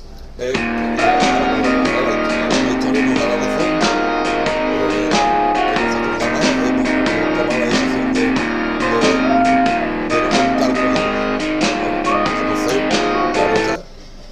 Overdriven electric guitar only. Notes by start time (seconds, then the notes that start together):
0.54 D#2 A#2
0.98 D#2 A#2
1.20 D#2 C3
1.63 D#2 C3
1.85 D#2 A#2
2.29 D#2 A#2
2.50 D#2 C3
2.94 D#2 C3
3.16 G#2 D#3
3.59 G#2 D#3
3.81 G#2 F3
4.25 G#2 F3
4.46 G#2 D#3
4.89 G#2 D#3
5.11 G#2 F3
5.55 G#2 F3
5.76 D#2 A#2
6.20 D#2 A#2
6.41 D#2 C3
6.85 D#2 C3
7.06 D#2 A#2
7.50 D#2 A#2
7.71 D#2 C3
8.15 D#2 C3
8.36 D#2 A#2
8.80 D#2 A#2
9.01 D#2 C3
9.45 D#2 C3
9.67 D#2 A#2
10.10 D#2 A#2
10.31 D#2 C3
10.75 D#2 C3
10.95 G#2 D#3
11.39 G#2 D#3
11.61 G#2 F3
12.04 G#2 F3
12.25 G#2 D#3
12.69 G#2 D#3
12.90 G#2 F3
13.35 G#2 F3
13.56 A2 E3